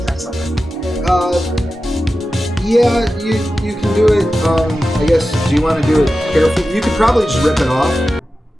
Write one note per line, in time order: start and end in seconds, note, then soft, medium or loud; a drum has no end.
0.00 0.30 A#3 medium
0.00 2.04 A#3 medium
0.00 0.30 D#4 medium
0.00 0.30 F#4 medium
0.00 0.30 C#5 loud
0.08 0.18 D#2 loud
0.08 2.06 D#3 medium
0.08 2.06 C#4 medium
0.08 2.06 F#4 medium
0.08 kick loud
0.08 closed hi-hat medium
0.08 mid tom medium
0.20 closed hi-hat medium
0.33 0.43 D#2 loud
0.33 0.46 A#3 medium
0.33 0.46 D#4 medium
0.33 0.46 F#4 medium
0.33 0.46 C#5 medium
0.33 open hi-hat loud
0.45 0.56 D#2 medium
0.45 closed hi-hat medium
0.57 0.68 D#2 loud
0.57 kick loud
0.57 closed hi-hat medium
0.57 mid tom medium
0.71 closed hi-hat medium
0.83 0.93 D#2 medium
0.83 0.96 A#3 medium
0.83 0.96 D#4 medium
0.83 0.96 F#4 medium
0.83 0.96 C#5 loud
0.83 open hi-hat medium
0.95 1.06 D#1 medium
0.95 closed hi-hat medium
1.08 1.18 D#2 loud
1.08 kick loud
1.08 closed hi-hat medium
1.08 mid tom medium
1.21 closed hi-hat medium
1.32 1.43 D#2 medium
1.32 1.46 A#3 medium
1.32 1.46 D#4 medium
1.32 1.46 F#4 medium
1.32 1.46 C#5 medium
1.32 open hi-hat loud
1.45 1.56 D#2 medium
1.45 closed hi-hat medium
1.58 1.68 D#2 loud
1.58 kick loud
1.58 closed hi-hat medium
1.58 mid tom medium
1.71 closed hi-hat soft
1.83 1.93 D#1 medium
1.83 2.30 G#3 medium
1.83 2.30 C#4 medium
1.83 2.30 F4 medium
1.83 2.30 C#5 loud
1.83 open hi-hat medium
1.95 2.06 D#2 medium
1.95 closed hi-hat medium
2.07 2.18 F2 loud
2.07 6.04 F3 medium
2.07 4.06 G#3 medium
2.07 4.06 C#4 medium
2.07 4.06 G#4 medium
2.07 kick loud
2.07 closed hi-hat medium
2.07 mid tom medium
2.20 closed hi-hat soft
2.33 2.43 F2 loud
2.33 2.46 G#3 medium
2.33 2.46 C#4 medium
2.33 2.46 F4 medium
2.33 2.46 C#5 medium
2.33 open hi-hat loud
2.33 mid tom medium
2.45 2.56 F2 medium
2.45 closed hi-hat medium
2.57 2.68 F1 loud
2.57 kick loud
2.57 closed hi-hat medium
2.57 mid tom medium
2.71 closed hi-hat medium
2.83 2.93 F2 loud
2.83 2.96 G#3 medium
2.83 2.96 C#4 medium
2.83 2.96 F4 medium
2.83 2.96 C#5 loud
2.83 open hi-hat medium
2.83 mid tom medium
2.95 3.06 F1 medium
2.95 closed hi-hat medium
3.07 3.18 F2 loud
3.07 kick loud
3.07 closed hi-hat medium
3.07 mid tom medium
3.20 closed hi-hat medium
3.32 3.43 F2 medium
3.32 3.46 G#3 medium
3.32 3.46 C#4 medium
3.32 3.46 F4 medium
3.32 3.46 C#5 medium
3.32 open hi-hat loud
3.32 mid tom medium
3.46 3.56 F2 medium
3.46 closed hi-hat medium
3.58 3.68 F2 loud
3.58 kick loud
3.58 closed hi-hat medium
3.58 mid tom medium
3.71 closed hi-hat soft
3.83 3.93 F2 medium
3.83 4.30 A3 medium
3.83 4.30 D#4 medium
3.83 4.30 F4 medium
3.83 4.30 C5 loud
3.83 open hi-hat medium
3.83 mid tom loud
3.95 4.06 F2 medium
3.95 closed hi-hat medium
4.08 4.18 F2 loud
4.08 6.06 C4 medium
4.08 6.06 D#4 medium
4.08 6.06 A4 medium
4.08 kick loud
4.08 closed hi-hat medium
4.08 mid tom medium
4.20 closed hi-hat medium
4.20 mid tom medium
4.33 4.43 F2 loud
4.33 4.46 A3 medium
4.33 4.46 D#4 medium
4.33 4.46 F4 medium
4.33 4.46 C5 medium
4.33 open hi-hat loud
4.33 mid tom medium
4.45 4.56 F2 medium
4.45 closed hi-hat medium
4.45 mid tom medium
4.58 4.68 F2 loud
4.58 kick loud
4.58 closed hi-hat medium
4.58 mid tom medium
4.70 closed hi-hat medium
4.70 mid tom medium
4.82 4.93 F2 loud
4.82 4.96 A3 medium
4.82 4.96 D#4 medium
4.82 4.96 F4 medium
4.82 4.96 C5 loud
4.82 open hi-hat medium
4.82 mid tom loud
4.95 5.06 F1 medium
4.95 closed hi-hat medium
4.95 mid tom medium
5.08 5.18 F2 loud
5.08 kick loud
5.08 closed hi-hat medium
5.08 mid tom loud
5.21 closed hi-hat medium
5.21 mid tom medium
5.33 5.43 F2 loud
5.33 5.46 A3 medium
5.33 5.46 D#4 medium
5.33 5.46 F4 medium
5.33 5.46 C5 medium
5.33 open hi-hat loud
5.33 mid tom loud
5.45 5.56 F2 medium
5.45 closed hi-hat soft
5.45 mid tom medium
5.57 5.68 F1 loud
5.57 kick loud
5.57 closed hi-hat medium
5.57 mid tom loud
5.70 closed hi-hat medium
5.70 mid tom medium
5.83 5.93 F2 loud
5.83 6.30 A#3 medium
5.83 6.30 D#4 medium
5.83 6.30 F#4 medium
5.83 6.30 D#5 loud
5.83 open hi-hat medium
5.83 mid tom loud
5.95 6.06 F1 medium
5.95 closed hi-hat medium
5.95 mid tom medium
6.07 6.18 D#2 loud
6.07 8.06 D#3 medium
6.07 8.06 F#3 medium
6.07 8.19 A#3 medium
6.07 8.19 F#4 medium
6.07 6.79 C#5 loud
6.07 kick loud
6.07 closed hi-hat medium
6.07 crash loud
6.21 closed hi-hat soft
6.33 6.43 D#2 loud
6.33 6.46 F#3 medium
6.33 6.46 A#3 medium
6.33 6.46 D#4 medium
6.33 6.46 A#4 medium
6.33 open hi-hat loud
6.45 6.56 D#2 medium
6.45 closed hi-hat medium
6.57 6.68 D#1 loud
6.57 kick loud
6.57 snare loud
6.57 clap medium
6.57 closed hi-hat medium
6.70 closed hi-hat medium
6.83 6.93 D#2 loud
6.83 6.96 F#3 medium
6.83 6.96 A#3 medium
6.83 6.96 D#4 medium
6.83 6.96 A#4 loud
6.83 7.09 C#5 loud
6.83 clap medium
6.83 open hi-hat medium
6.95 7.06 D#1 medium
6.95 closed hi-hat medium
7.08 7.18 D#2 loud
7.08 7.57 D#5 loud
7.08 kick loud
7.08 closed hi-hat medium
7.21 closed hi-hat soft
7.32 7.43 D#2 medium
7.32 7.46 F#3 medium
7.32 7.46 A#3 medium
7.32 7.46 D#4 medium
7.32 7.46 A#4 medium
7.32 open hi-hat loud
7.45 7.56 D#2 medium
7.45 closed hi-hat medium
7.57 7.68 D#2 loud
7.57 8.09 C5 loud
7.57 kick loud
7.57 snare loud
7.57 clap medium
7.57 closed hi-hat medium
7.70 closed hi-hat soft
7.82 7.93 D#2 loud
7.82 8.19 A#3 medium
7.82 8.19 C#4 medium
7.82 8.19 F#4 medium
7.82 8.19 C#5 loud
7.82 open hi-hat loud
7.95 8.06 D#2 medium
7.95 closed hi-hat medium
8.08 8.18 D#2 loud
8.08 8.19 C#3 medium
8.08 8.19 F#3 medium
8.08 8.19 A#4 loud
8.08 kick loud
8.08 closed hi-hat medium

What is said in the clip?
check something? Uh, yeah, you you can do it. Um, I guess. Do you want to do it carefully? You could probably just rip it off.